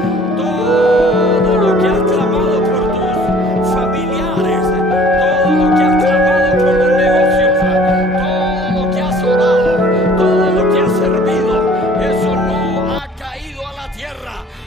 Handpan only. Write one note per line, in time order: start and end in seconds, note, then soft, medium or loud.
0.00 0.31 A3 medium
0.00 0.19 G5 medium
0.04 0.96 F#3 medium
0.18 0.58 C#5 medium
0.31 0.72 D#5 medium
0.46 0.85 G5 medium
0.58 0.85 A4 medium
0.73 1.12 D#5 medium
0.86 1.27 F#5 medium
1.00 1.27 E4 medium
1.00 1.11 E5 medium
1.12 1.36 F#3 medium
1.12 1.54 E5 medium
1.39 2.09 F#3 medium
1.39 1.66 A4 medium
1.55 1.66 E5 medium
1.67 2.09 E5 medium
1.82 2.08 E4 medium
1.94 2.07 C#5 medium
2.09 2.34 C#5 medium
2.20 3.13 F#3 medium
2.20 2.48 A3 medium
2.35 2.74 C#5 medium
2.48 2.88 D#5 medium
2.63 3.02 G5 medium
2.74 3.01 A4 medium
2.89 3.28 D#5 medium
3.02 3.44 F#5 medium
3.16 3.43 E4 medium
3.16 3.27 E5 soft
3.28 3.51 F#3 medium
3.28 3.70 E5 medium
3.44 3.55 A4 medium
3.56 4.25 F#3 medium
3.56 3.83 A4 medium
3.71 4.10 G5 medium
3.82 4.24 E5 medium
3.98 4.25 E4 medium
4.10 4.24 C#5 medium
4.25 4.52 C#5 soft
4.36 5.29 F#3 medium
4.36 4.64 F#4 medium
4.52 4.63 G5 medium
4.64 4.78 G5 medium
4.79 5.05 G5 medium
4.91 5.18 F#5 medium
5.06 5.17 G5 medium
5.18 5.31 G5 medium
5.32 5.60 C#5 medium
5.32 5.44 G5 medium
5.45 5.68 F#3 medium
5.45 5.85 G5 medium
5.60 5.71 F#5 medium
5.72 6.41 F#3 medium
5.72 5.99 F#5 medium
5.87 5.98 G5 medium
5.99 6.24 G5 medium
6.14 6.41 C#5 medium
6.26 6.40 G5 medium
6.41 6.66 G5 medium
6.53 7.46 F#3 medium
6.53 6.80 F#4 medium
6.68 6.78 G5 medium
6.80 6.93 G5 medium
6.94 7.20 G5 medium
7.07 7.34 F#5 medium
7.21 7.32 G5 medium
7.33 7.47 G5 medium
7.48 7.76 C#5 medium
7.48 7.59 G5 medium
7.60 7.85 F#3 medium
7.60 8.02 G5 medium
7.76 7.86 F#5 medium
7.88 8.58 F#3 medium
7.88 8.15 F#5 medium
8.03 8.13 G5 medium
8.14 8.40 G5 medium
8.29 8.57 C#5 medium
8.41 8.55 G5 medium
8.56 8.84 G5 medium
8.68 9.62 F#3 medium
8.68 8.96 A3 medium
8.83 9.23 C#5 medium
8.96 9.38 D#5 medium
9.11 9.51 G5 medium
9.23 9.51 A4 medium
9.39 9.78 D#5 medium
9.66 9.93 E4 medium
9.66 9.77 E5 medium
9.78 10.01 F#3 medium
9.78 10.19 E5 medium
9.93 10.04 A4 medium
10.05 10.75 F#3 medium
10.05 10.33 A4 medium
10.21 10.32 E5 medium
10.33 10.75 E5 medium
10.47 10.75 E4 medium
10.60 10.73 C#5 medium
10.74 11.00 C#5 soft
10.86 11.79 F#3 medium
10.86 11.14 A3 medium
11.01 11.41 C#5 medium
11.13 11.54 D#5 medium
11.28 11.68 G5 medium
11.40 11.68 A4 medium
11.55 11.95 D#5 medium
11.67 12.10 F#5 medium
11.83 12.10 E4 medium
11.83 11.94 E5 medium
11.95 12.18 F#3 medium
11.95 12.37 E5 medium
12.10 12.21 A4 medium
12.22 12.92 F#3 medium
12.22 12.49 A4 medium
12.37 12.76 G5 medium
12.49 12.91 E5 medium
12.64 12.91 E4 medium
12.77 12.90 C#5 medium
12.91 12.99 C#5 soft